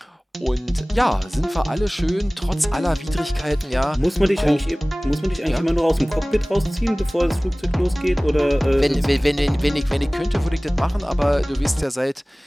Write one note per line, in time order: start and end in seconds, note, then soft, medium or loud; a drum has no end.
0.35 0.41 F3 medium
0.35 closed hi-hat medium
0.46 0.56 F1 medium
0.46 closed hi-hat medium
0.56 open hi-hat loud
0.68 0.78 F1 medium
0.68 0.72 F3 medium
0.68 closed hi-hat medium
0.78 0.85 D#3 medium
0.78 closed hi-hat medium
0.90 1.00 F1 medium
0.90 0.96 G#3 loud
0.90 closed hi-hat medium
1.00 1.10 C#4 loud
1.00 open hi-hat loud
1.11 1.22 F1 medium
1.11 closed hi-hat medium
1.22 closed hi-hat medium
1.33 1.43 F1 medium
1.33 1.39 D#3 medium
1.33 closed hi-hat medium
1.43 1.50 F4 loud
1.43 open hi-hat loud
1.55 1.65 F1 medium
1.55 closed hi-hat medium
1.65 1.72 D#3 medium
1.65 closed hi-hat medium
1.77 1.87 F1 medium
1.77 closed hi-hat medium
1.87 open hi-hat loud
1.98 2.08 F1 medium
1.98 2.04 F3 medium
1.98 closed hi-hat medium
2.09 2.15 F3 medium
2.09 closed hi-hat medium
2.20 2.30 F1 medium
2.20 closed hi-hat medium
2.30 open hi-hat loud
2.42 2.52 F1 medium
2.42 2.45 F3 medium
2.42 closed hi-hat medium
2.52 2.59 D#3 medium
2.52 closed hi-hat medium
2.64 2.74 F1 medium
2.64 2.70 G#3 loud
2.64 closed hi-hat medium
2.74 2.84 C#4 loud
2.74 open hi-hat loud
2.85 2.95 F1 medium
2.85 closed hi-hat medium
2.96 closed hi-hat medium
3.07 3.17 F1 medium
3.07 3.13 D#3 medium
3.07 closed hi-hat soft
3.17 3.24 F4 loud
3.17 open hi-hat loud
3.29 3.39 F1 medium
3.29 closed hi-hat medium
3.39 3.46 D#3 medium
3.39 closed hi-hat medium
3.50 3.61 F1 medium
3.50 closed hi-hat medium
3.61 open hi-hat loud
3.72 3.82 F1 medium
3.72 3.78 F3 medium
3.72 closed hi-hat medium
3.83 3.89 F3 medium
3.83 closed hi-hat medium
3.94 4.04 F1 medium
3.94 closed hi-hat medium
4.04 open hi-hat loud
4.16 4.26 F1 medium
4.16 4.19 F3 medium
4.16 closed hi-hat soft
4.26 4.33 D#3 medium
4.26 closed hi-hat medium
4.38 4.48 F1 medium
4.38 4.43 G#3 loud
4.38 closed hi-hat medium
4.48 4.58 C#4 loud
4.48 open hi-hat loud
4.59 4.69 F1 medium
4.59 closed hi-hat medium
4.69 closed hi-hat medium
4.81 4.91 F1 medium
4.81 4.87 D#3 medium
4.81 closed hi-hat medium
4.91 4.98 F4 loud
4.91 open hi-hat loud
5.03 5.13 F1 medium
5.03 closed hi-hat soft
5.13 5.20 D#3 medium
5.13 closed hi-hat medium
5.25 5.35 F1 medium
5.25 closed hi-hat medium
5.35 open hi-hat loud
5.46 5.56 F1 medium
5.46 5.52 F3 medium
5.46 closed hi-hat medium
5.57 5.63 F3 medium
5.57 closed hi-hat medium
5.68 5.78 F1 medium
5.68 closed hi-hat medium
5.78 open hi-hat loud
5.90 6.00 F1 medium
5.90 5.93 F3 medium
5.90 closed hi-hat soft
6.00 6.07 D#3 medium
6.00 closed hi-hat medium
6.11 6.22 F1 medium
6.11 6.17 G#3 loud
6.11 closed hi-hat soft
6.22 6.32 C#4 loud
6.22 open hi-hat loud
6.33 6.43 F1 medium
6.33 closed hi-hat soft
6.44 closed hi-hat medium
6.55 6.65 F1 medium
6.55 6.61 D#3 medium
6.55 closed hi-hat soft
6.65 6.75 F3 medium
6.65 open hi-hat loud
6.77 6.87 F1 medium
6.77 closed hi-hat soft
6.87 6.94 C4 loud
6.87 closed hi-hat medium
6.98 7.08 F1 medium
6.98 closed hi-hat medium
7.09 open hi-hat loud
7.20 7.30 F1 medium
7.20 7.24 C4 medium
7.20 closed hi-hat soft
7.30 7.37 F3 medium
7.30 kick loud
7.30 closed hi-hat medium
7.42 7.52 F1 medium
7.42 closed hi-hat soft
7.52 open hi-hat loud
7.64 7.74 F1 medium
7.64 7.67 F3 medium
7.64 closed hi-hat soft
7.74 7.81 D#3 medium
7.74 kick loud
7.74 closed hi-hat medium
7.85 7.95 F1 medium
7.85 7.94 F#3 medium
7.85 closed hi-hat soft
7.96 8.06 C#4 loud
7.96 open hi-hat loud
8.07 8.17 F1 medium
8.07 closed hi-hat soft
8.17 kick loud
8.17 closed hi-hat medium
8.29 8.39 F1 medium
8.29 8.35 D#3 medium
8.29 closed hi-hat soft
8.39 8.46 F4 loud
8.39 open hi-hat loud
8.51 8.61 F1 medium
8.51 closed hi-hat soft
8.61 8.68 D#3 medium
8.61 kick loud
8.61 closed hi-hat medium
8.72 8.82 F1 medium
8.72 closed hi-hat soft
8.83 open hi-hat loud
8.94 9.04 F1 medium
8.94 9.00 F3 medium
8.94 closed hi-hat soft
9.04 9.11 F3 medium
9.04 kick loud
9.04 closed hi-hat medium
9.16 9.26 F1 medium
9.16 closed hi-hat soft
9.26 open hi-hat loud
9.38 9.48 F1 medium
9.38 9.41 F3 medium
9.38 closed hi-hat soft
9.48 9.54 D#3 medium
9.48 kick loud
9.48 closed hi-hat medium
9.59 9.69 F1 medium
9.59 9.68 F#3 medium
9.59 closed hi-hat soft
9.69 9.79 C#4 loud
9.69 open hi-hat loud
9.81 9.91 F1 medium
9.81 closed hi-hat soft
9.91 kick loud
9.91 closed hi-hat medium
10.03 10.13 F1 medium
10.03 10.09 D#3 medium
10.03 closed hi-hat soft
10.13 10.20 F4 loud
10.13 open hi-hat loud
10.25 10.35 F1 medium
10.25 closed hi-hat soft
10.35 10.41 D#3 medium
10.35 kick loud
10.35 closed hi-hat medium
10.46 10.56 F1 medium
10.46 closed hi-hat soft
10.56 open hi-hat loud
10.68 10.78 F1 medium
10.68 10.74 F3 medium
10.68 closed hi-hat soft
10.78 10.85 F3 medium
10.78 kick loud
10.78 closed hi-hat medium
10.90 11.00 F1 medium
10.90 closed hi-hat medium
11.00 open hi-hat loud
11.11 11.22 F1 medium
11.11 11.15 F3 medium
11.11 closed hi-hat soft
11.22 11.28 D#3 medium
11.22 kick loud
11.22 closed hi-hat medium
11.33 11.43 F1 medium
11.33 11.42 F#3 medium
11.33 closed hi-hat soft
11.43 11.53 C#4 loud
11.43 open hi-hat medium
11.55 11.65 F1 medium
11.55 closed hi-hat medium
11.65 kick loud
11.65 closed hi-hat medium
11.77 11.83 F1 medium
11.77 11.83 D#3 medium
11.77 closed hi-hat soft